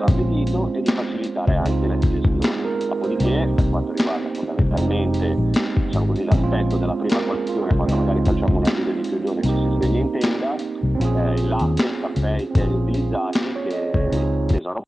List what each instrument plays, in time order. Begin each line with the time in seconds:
Already playing: tine electric piano D#4 G4 C5
0.04 tine electric piano G#3 C4
0.08 fingered electric bass A#1, tine electric piano C#4, kick, closed hi-hat
0.14 tine electric piano F4
0.47 closed hi-hat
0.86 finger snap, snare, closed hi-hat
1.24 closed hi-hat
1.47 fingered electric bass C#2, kick
1.59 tine electric piano G#3 C4
1.64 fingered electric bass C#2, tine electric piano D#4, closed hi-hat
1.69 tine electric piano F4
2.02 kick, closed hi-hat
2.25 fingered electric bass C#2, kick
2.42 tine electric piano G#4, finger snap, snare, closed hi-hat
2.64 tine electric piano A#4
2.81 closed hi-hat
3.04 tine electric piano C5, closed hi-hat
3.16 tine electric piano A#3 C4
3.20 fingered electric bass C2, tine electric piano D#4, closed hi-hat
3.26 tine electric piano G4
3.58 fingered electric bass C2, kick, closed hi-hat
3.97 finger snap, snare, closed hi-hat
4.35 closed hi-hat
4.59 fingered electric bass C2, kick
4.71 tine electric piano G#3 C4
4.77 fingered electric bass F1, tine electric piano D#4, closed hi-hat
4.81 tine electric piano F4
4.88 tine electric piano G4
5.14 closed hi-hat
5.38 fingered electric bass A#1
5.54 finger snap, snare, closed hi-hat
5.77 kick
5.93 fingered electric bass G#1, closed hi-hat
6.16 closed hi-hat
6.27 tine electric piano G#3 C4
6.32 fingered electric bass A#1, tine electric piano C#4, kick, closed hi-hat
6.37 tine electric piano E4
6.44 tine electric piano F4
6.71 closed hi-hat
7.10 tine electric piano A#4, finger snap, snare, closed hi-hat
7.33 tine electric piano G#4
7.47 tine electric piano F4, closed hi-hat
7.71 fingered electric bass C2, tine electric piano C#4, kick
7.83 tine electric piano G#3 C4
7.88 fingered electric bass C#2, tine electric piano D#4, closed hi-hat
7.93 tine electric piano F4
8.26 kick, closed hi-hat
8.48 fingered electric bass C#2, kick
8.65 finger snap, snare, closed hi-hat
9.04 closed hi-hat
9.27 closed hi-hat
9.39 tine electric piano A#3 C4
9.43 fingered electric bass C2, tine electric piano D#4, closed hi-hat
9.49 tine electric piano G4
9.82 fingered electric bass C2, closed hi-hat
10.21 finger snap, snare, closed hi-hat
10.59 closed hi-hat
10.83 fingered electric bass C2
10.95 tine electric piano C4 C#4
10.99 fingered electric bass A#1, tine electric piano F4, closed hi-hat
11.05 tine electric piano G#4
11.37 closed hi-hat
11.59 fingered electric bass D#2, closed hi-hat
11.77 finger snap, snare, closed hi-hat
12.16 fingered electric bass C#2, closed hi-hat
12.39 closed hi-hat
12.51 tine electric piano C4 C#4
12.55 fingered electric bass A#1, tine electric piano F4, kick, closed hi-hat
12.61 tine electric piano G#4
12.94 closed hi-hat
13.33 finger snap, snare, closed hi-hat
13.56 tine electric piano C#5
13.71 tine electric piano D#5, closed hi-hat
13.94 fingered electric bass C#2, tine electric piano C#5, kick
14.07 tine electric piano C4 D#4
14.11 fingered electric bass C#2, tine electric piano F4, closed hi-hat
14.17 tine electric piano G#4
14.49 kick, closed hi-hat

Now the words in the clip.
l'appetito e di facilitare anche la digestione. Dopodiché, per quanto riguarda fondamentalmente diciamo così, l'aspetto della prima colazione, quando magari facciamo una gita di più giorni e ci si sveglia in tenda, eh, il latte, il caffè, i tè utilizzati che pesano